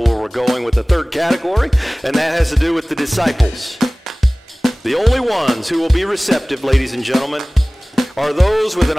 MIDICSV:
0, 0, Header, 1, 2, 480
1, 0, Start_track
1, 0, Tempo, 416956
1, 69, Time_signature, 4, 2, 24, 8
1, 10296, End_track
2, 0, Start_track
2, 0, Title_t, "Drums"
2, 64, Note_on_c, 9, 42, 95
2, 67, Note_on_c, 9, 36, 126
2, 80, Note_on_c, 9, 54, 70
2, 180, Note_off_c, 9, 42, 0
2, 182, Note_off_c, 9, 36, 0
2, 195, Note_off_c, 9, 54, 0
2, 354, Note_on_c, 9, 42, 71
2, 381, Note_on_c, 9, 54, 48
2, 469, Note_off_c, 9, 42, 0
2, 496, Note_off_c, 9, 54, 0
2, 542, Note_on_c, 9, 42, 82
2, 551, Note_on_c, 9, 38, 100
2, 553, Note_on_c, 9, 39, 99
2, 553, Note_on_c, 9, 54, 99
2, 657, Note_off_c, 9, 42, 0
2, 666, Note_off_c, 9, 38, 0
2, 668, Note_off_c, 9, 39, 0
2, 668, Note_off_c, 9, 54, 0
2, 838, Note_on_c, 9, 36, 84
2, 839, Note_on_c, 9, 42, 72
2, 845, Note_on_c, 9, 54, 58
2, 954, Note_off_c, 9, 36, 0
2, 954, Note_off_c, 9, 42, 0
2, 960, Note_off_c, 9, 54, 0
2, 1027, Note_on_c, 9, 54, 71
2, 1029, Note_on_c, 9, 36, 99
2, 1030, Note_on_c, 9, 42, 87
2, 1142, Note_off_c, 9, 54, 0
2, 1144, Note_off_c, 9, 36, 0
2, 1145, Note_off_c, 9, 42, 0
2, 1311, Note_on_c, 9, 42, 59
2, 1320, Note_on_c, 9, 54, 67
2, 1426, Note_off_c, 9, 42, 0
2, 1435, Note_off_c, 9, 54, 0
2, 1501, Note_on_c, 9, 38, 106
2, 1507, Note_on_c, 9, 42, 94
2, 1512, Note_on_c, 9, 39, 83
2, 1512, Note_on_c, 9, 54, 82
2, 1616, Note_off_c, 9, 38, 0
2, 1622, Note_off_c, 9, 42, 0
2, 1627, Note_off_c, 9, 39, 0
2, 1627, Note_off_c, 9, 54, 0
2, 1795, Note_on_c, 9, 42, 66
2, 1796, Note_on_c, 9, 54, 45
2, 1806, Note_on_c, 9, 36, 86
2, 1910, Note_off_c, 9, 42, 0
2, 1912, Note_off_c, 9, 54, 0
2, 1921, Note_off_c, 9, 36, 0
2, 1987, Note_on_c, 9, 54, 67
2, 1989, Note_on_c, 9, 42, 91
2, 1991, Note_on_c, 9, 36, 113
2, 2103, Note_off_c, 9, 54, 0
2, 2104, Note_off_c, 9, 42, 0
2, 2106, Note_off_c, 9, 36, 0
2, 2138, Note_on_c, 9, 38, 35
2, 2253, Note_off_c, 9, 38, 0
2, 2277, Note_on_c, 9, 42, 65
2, 2287, Note_on_c, 9, 54, 46
2, 2392, Note_off_c, 9, 42, 0
2, 2402, Note_off_c, 9, 54, 0
2, 2463, Note_on_c, 9, 42, 80
2, 2468, Note_on_c, 9, 39, 97
2, 2468, Note_on_c, 9, 54, 95
2, 2471, Note_on_c, 9, 38, 99
2, 2578, Note_off_c, 9, 42, 0
2, 2583, Note_off_c, 9, 39, 0
2, 2583, Note_off_c, 9, 54, 0
2, 2586, Note_off_c, 9, 38, 0
2, 2761, Note_on_c, 9, 54, 59
2, 2762, Note_on_c, 9, 36, 77
2, 2765, Note_on_c, 9, 42, 81
2, 2876, Note_off_c, 9, 54, 0
2, 2877, Note_off_c, 9, 36, 0
2, 2880, Note_off_c, 9, 42, 0
2, 2946, Note_on_c, 9, 54, 67
2, 2952, Note_on_c, 9, 36, 93
2, 2953, Note_on_c, 9, 42, 83
2, 3061, Note_off_c, 9, 54, 0
2, 3067, Note_off_c, 9, 36, 0
2, 3068, Note_off_c, 9, 42, 0
2, 3239, Note_on_c, 9, 42, 59
2, 3243, Note_on_c, 9, 54, 64
2, 3354, Note_off_c, 9, 42, 0
2, 3358, Note_off_c, 9, 54, 0
2, 3433, Note_on_c, 9, 38, 52
2, 3435, Note_on_c, 9, 39, 82
2, 3435, Note_on_c, 9, 54, 80
2, 3549, Note_off_c, 9, 38, 0
2, 3550, Note_off_c, 9, 39, 0
2, 3550, Note_off_c, 9, 54, 0
2, 3595, Note_on_c, 9, 45, 63
2, 3710, Note_off_c, 9, 45, 0
2, 3719, Note_on_c, 9, 54, 49
2, 3753, Note_on_c, 9, 38, 97
2, 3834, Note_off_c, 9, 54, 0
2, 3868, Note_off_c, 9, 38, 0
2, 3914, Note_on_c, 9, 54, 71
2, 3915, Note_on_c, 9, 36, 124
2, 3918, Note_on_c, 9, 49, 102
2, 4029, Note_off_c, 9, 54, 0
2, 4030, Note_off_c, 9, 36, 0
2, 4033, Note_off_c, 9, 49, 0
2, 4063, Note_on_c, 9, 38, 39
2, 4178, Note_off_c, 9, 38, 0
2, 4201, Note_on_c, 9, 51, 62
2, 4218, Note_on_c, 9, 54, 53
2, 4316, Note_off_c, 9, 51, 0
2, 4334, Note_off_c, 9, 54, 0
2, 4390, Note_on_c, 9, 51, 77
2, 4393, Note_on_c, 9, 39, 109
2, 4393, Note_on_c, 9, 54, 108
2, 4398, Note_on_c, 9, 38, 114
2, 4505, Note_off_c, 9, 51, 0
2, 4508, Note_off_c, 9, 39, 0
2, 4508, Note_off_c, 9, 54, 0
2, 4514, Note_off_c, 9, 38, 0
2, 4686, Note_on_c, 9, 39, 91
2, 4686, Note_on_c, 9, 54, 66
2, 4688, Note_on_c, 9, 51, 67
2, 4801, Note_off_c, 9, 39, 0
2, 4801, Note_off_c, 9, 54, 0
2, 4803, Note_off_c, 9, 51, 0
2, 4872, Note_on_c, 9, 36, 109
2, 4872, Note_on_c, 9, 51, 71
2, 4874, Note_on_c, 9, 54, 75
2, 4987, Note_off_c, 9, 36, 0
2, 4987, Note_off_c, 9, 51, 0
2, 4989, Note_off_c, 9, 54, 0
2, 5157, Note_on_c, 9, 51, 52
2, 5173, Note_on_c, 9, 54, 70
2, 5272, Note_off_c, 9, 51, 0
2, 5289, Note_off_c, 9, 54, 0
2, 5346, Note_on_c, 9, 38, 109
2, 5352, Note_on_c, 9, 51, 82
2, 5362, Note_on_c, 9, 39, 87
2, 5362, Note_on_c, 9, 54, 93
2, 5461, Note_off_c, 9, 38, 0
2, 5467, Note_off_c, 9, 51, 0
2, 5477, Note_off_c, 9, 39, 0
2, 5477, Note_off_c, 9, 54, 0
2, 5632, Note_on_c, 9, 38, 38
2, 5636, Note_on_c, 9, 51, 64
2, 5647, Note_on_c, 9, 54, 51
2, 5747, Note_off_c, 9, 38, 0
2, 5751, Note_off_c, 9, 51, 0
2, 5762, Note_off_c, 9, 54, 0
2, 5830, Note_on_c, 9, 51, 86
2, 5832, Note_on_c, 9, 36, 127
2, 5840, Note_on_c, 9, 54, 79
2, 5945, Note_off_c, 9, 51, 0
2, 5947, Note_off_c, 9, 36, 0
2, 5956, Note_off_c, 9, 54, 0
2, 6118, Note_on_c, 9, 51, 59
2, 6142, Note_on_c, 9, 54, 49
2, 6233, Note_off_c, 9, 51, 0
2, 6257, Note_off_c, 9, 54, 0
2, 6305, Note_on_c, 9, 51, 80
2, 6313, Note_on_c, 9, 38, 116
2, 6317, Note_on_c, 9, 39, 105
2, 6317, Note_on_c, 9, 54, 98
2, 6420, Note_off_c, 9, 51, 0
2, 6428, Note_off_c, 9, 38, 0
2, 6432, Note_off_c, 9, 39, 0
2, 6432, Note_off_c, 9, 54, 0
2, 6604, Note_on_c, 9, 51, 68
2, 6610, Note_on_c, 9, 54, 62
2, 6720, Note_off_c, 9, 51, 0
2, 6725, Note_off_c, 9, 54, 0
2, 6788, Note_on_c, 9, 54, 76
2, 6791, Note_on_c, 9, 36, 107
2, 6794, Note_on_c, 9, 51, 80
2, 6903, Note_off_c, 9, 54, 0
2, 6906, Note_off_c, 9, 36, 0
2, 6909, Note_off_c, 9, 51, 0
2, 7080, Note_on_c, 9, 51, 55
2, 7091, Note_on_c, 9, 54, 65
2, 7195, Note_off_c, 9, 51, 0
2, 7206, Note_off_c, 9, 54, 0
2, 7266, Note_on_c, 9, 38, 116
2, 7272, Note_on_c, 9, 51, 80
2, 7276, Note_on_c, 9, 39, 92
2, 7276, Note_on_c, 9, 54, 96
2, 7381, Note_off_c, 9, 38, 0
2, 7387, Note_off_c, 9, 51, 0
2, 7391, Note_off_c, 9, 39, 0
2, 7391, Note_off_c, 9, 54, 0
2, 7556, Note_on_c, 9, 51, 64
2, 7558, Note_on_c, 9, 54, 53
2, 7671, Note_off_c, 9, 51, 0
2, 7673, Note_off_c, 9, 54, 0
2, 7746, Note_on_c, 9, 51, 84
2, 7749, Note_on_c, 9, 36, 127
2, 7756, Note_on_c, 9, 54, 75
2, 7861, Note_off_c, 9, 51, 0
2, 7864, Note_off_c, 9, 36, 0
2, 7871, Note_off_c, 9, 54, 0
2, 7896, Note_on_c, 9, 38, 39
2, 8012, Note_off_c, 9, 38, 0
2, 8031, Note_on_c, 9, 51, 57
2, 8051, Note_on_c, 9, 54, 54
2, 8146, Note_off_c, 9, 51, 0
2, 8167, Note_off_c, 9, 54, 0
2, 8218, Note_on_c, 9, 51, 74
2, 8226, Note_on_c, 9, 38, 109
2, 8229, Note_on_c, 9, 39, 105
2, 8229, Note_on_c, 9, 54, 110
2, 8333, Note_off_c, 9, 51, 0
2, 8341, Note_off_c, 9, 38, 0
2, 8345, Note_off_c, 9, 39, 0
2, 8345, Note_off_c, 9, 54, 0
2, 8516, Note_on_c, 9, 51, 71
2, 8519, Note_on_c, 9, 39, 86
2, 8519, Note_on_c, 9, 54, 69
2, 8631, Note_off_c, 9, 51, 0
2, 8634, Note_off_c, 9, 39, 0
2, 8634, Note_off_c, 9, 54, 0
2, 8708, Note_on_c, 9, 54, 82
2, 8710, Note_on_c, 9, 36, 101
2, 8712, Note_on_c, 9, 51, 76
2, 8823, Note_off_c, 9, 54, 0
2, 8825, Note_off_c, 9, 36, 0
2, 8827, Note_off_c, 9, 51, 0
2, 8992, Note_on_c, 9, 51, 53
2, 9008, Note_on_c, 9, 54, 64
2, 9107, Note_off_c, 9, 51, 0
2, 9123, Note_off_c, 9, 54, 0
2, 9186, Note_on_c, 9, 38, 118
2, 9192, Note_on_c, 9, 51, 85
2, 9195, Note_on_c, 9, 39, 93
2, 9195, Note_on_c, 9, 54, 91
2, 9301, Note_off_c, 9, 38, 0
2, 9307, Note_off_c, 9, 51, 0
2, 9310, Note_off_c, 9, 39, 0
2, 9310, Note_off_c, 9, 54, 0
2, 9475, Note_on_c, 9, 38, 36
2, 9477, Note_on_c, 9, 54, 57
2, 9479, Note_on_c, 9, 51, 62
2, 9590, Note_off_c, 9, 38, 0
2, 9592, Note_off_c, 9, 54, 0
2, 9594, Note_off_c, 9, 51, 0
2, 9671, Note_on_c, 9, 51, 88
2, 9672, Note_on_c, 9, 36, 127
2, 9674, Note_on_c, 9, 54, 75
2, 9786, Note_off_c, 9, 51, 0
2, 9787, Note_off_c, 9, 36, 0
2, 9789, Note_off_c, 9, 54, 0
2, 9964, Note_on_c, 9, 51, 59
2, 9971, Note_on_c, 9, 54, 51
2, 10079, Note_off_c, 9, 51, 0
2, 10086, Note_off_c, 9, 54, 0
2, 10145, Note_on_c, 9, 51, 71
2, 10150, Note_on_c, 9, 36, 92
2, 10154, Note_on_c, 9, 38, 109
2, 10156, Note_on_c, 9, 39, 107
2, 10156, Note_on_c, 9, 54, 108
2, 10260, Note_off_c, 9, 51, 0
2, 10265, Note_off_c, 9, 36, 0
2, 10269, Note_off_c, 9, 38, 0
2, 10271, Note_off_c, 9, 39, 0
2, 10271, Note_off_c, 9, 54, 0
2, 10296, End_track
0, 0, End_of_file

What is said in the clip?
where we're going with the third category, and that has to do with the disciples. The only ones who will be receptive, ladies and gentlemen, are those with an